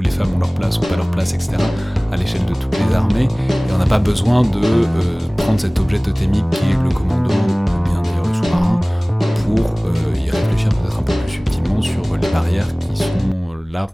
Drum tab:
HH |xxxxxxxxxx|xxxxxxxxxx|xxxxxxxxxx|xxxxxxxxxx|
SD |----o---o-|----o---oo|----o---o-|----o---o-|
BD |oo--------|o----oo---|oo--------|o----oo---|

HH |xxxxxxxxxx|xxxxxxxxxx|xxxxxxxxxx|
SD |--o-o---o-|----o---oo|--o-o---o-|
BD |oo--------|o----oo---|oo--------|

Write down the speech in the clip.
les femmes ont leur place ou pas leur place, etc., à l'échelle de toutes les armées, et on n'a pas besoin de euh, prendre cet objet totémique qui est le commando, ou bien d'ailleurs le sous-marin, pour euh, y réfléchir peut-être un peu plus subtilement sur les barrières qui sont là